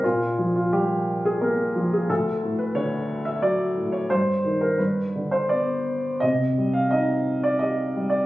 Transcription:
X:1
M:3/4
L:1/16
Q:1/4=87
K:Cm
V:1 name="Upright piano"
F3 F G3 A B3 A | =A3 =B _d3 =e =d3 _d | c3 B =B3 c d4 | e3 f e3 d e3 d |]
V:2 name="Upright piano" clef=bass
B,,2 F,2 G,4 B,2 F,2 | D,,2 =A,,2 D,4 ^F,2 A,,2 | G,,2 E,2 G,,2 D,2 =B,4 | C,2 G,2 E4 G2 G,2 |]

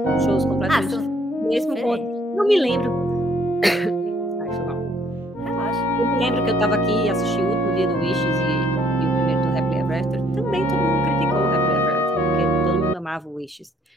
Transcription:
X:1
M:3/4
L:1/16
Q:1/4=70
K:Bbm
V:1 name="Trumpet"
g2 z8 z2 | d2 z6 c2 z2 | B4 e4 d4 | c4 =A6 z2 |
B4 e4 d3 e |]
V:2 name="Flugelhorn"
B2 z8 z2 | B2 z6 =A2 z2 | D4 G4 F4 | E4 C6 z2 |
D4 G4 F3 G |]
V:3 name="French horn"
C3 D3 E2 B,3 C | F8- F2 z2 | D12 | C12 |
B,12 |]
V:4 name="Trombone" clef=bass
E,2 z8 z2 | F,2 z2 F,2 A,2 =A,2 F,2 | B,12 | F,12- |
F,6 z2 G,4 |]
V:5 name="Tuba" clef=bass
G,,,4 z8 | F,,,4 z4 F,,,4 | B,,,12 | C,,12 |
D,,6 z2 E,,4 |]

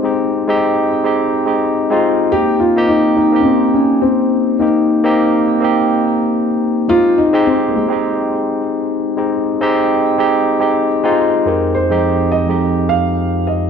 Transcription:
X:1
M:4/4
L:1/16
Q:"Swing 16ths" 1/4=105
K:Fm
V:1 name="Grand piano"
C6 z8 z2 | G2 F2 E2 E3/2 D/2 C2 D2 C4 | E6 z8 z2 | F2 E2 C3/2 B,/2 A,8- A,2- |
A,12 z4 | B2 c4 e4 f4 e2 |]
V:2 name="Tine electric piano"
[A,CEG]3 [A,CEG]4 [A,CEG]3 [A,CEG]3 [A,CEF]3 | [B,CEG]3 [B,CEG]4 [B,CEG]8- [B,CEG] | [B,CEG]3 [B,CEG]4 [B,CEG]8- [B,CEG] | [A,CEG]3 [A,CEG]4 [A,CEG]8- [A,CEG] |
[A,CEG]3 [A,CEG]4 [A,CEG]3 [A,CEG]3 [A,CEF]3 | [F,,A,CEG]3 [F,,A,CEG]4 [F,,A,CEG]8- [F,,A,CEG] |]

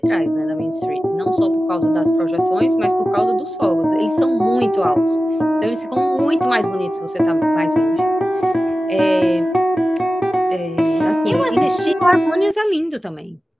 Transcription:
X:1
M:4/4
L:1/16
Q:1/4=134
K:Em
V:1 name="Nylon-string guitar"
E2 ^D3 E2 F2 G2 F E4 | ^D2 E3 F2 E2 F2 G F2 z2 | E2 ^D3 E2 F2 G2 F E4 | ^D2 E3 F2 E2 F2 G4- G |
E2 ^D3 E2 F2 G2 F E4 | ^D2 E3 F2 E2 F2 G F2 z2 | E2 ^D3 E2 F2 G2 F E4 |]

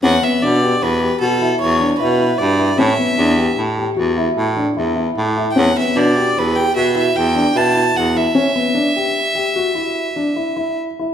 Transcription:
X:1
M:7/4
L:1/16
Q:1/4=151
K:Edor
V:1 name="Violin"
f2 e2 d4 B4 A4 c4 B4 d4 | e8 z16 z3 z/2 g/2 | f2 e2 d4 B2 g2 e2 e2 g4 a4 f2 e2- | e24 z4 |]
V:2 name="Grand piano"
C2 B,2 D2 G4 G2 F2 E4 D2 E2 E4 E2 | C2 B,2 D2 G4 G2 F2 E4 D2 E2 E4 E2 | C2 B,2 D2 G4 G2 F2 E4 D2 E2 E4 E2 | C2 B,2 D2 G4 G2 F2 E4 D2 E2 E4 E2 |]
V:3 name="Baritone saxophone" clef=bass
E,,2 z2 B,,4 E,,4 B,,4 E,,4 B,,4 G,,4 | A,,2 z2 E,,4 A,,4 E,,4 A,,4 E,,4 A,,4 | E,,2 z2 B,,4 E,,4 B,,4 E,,4 B,,4 E,,4 | z24 z4 |]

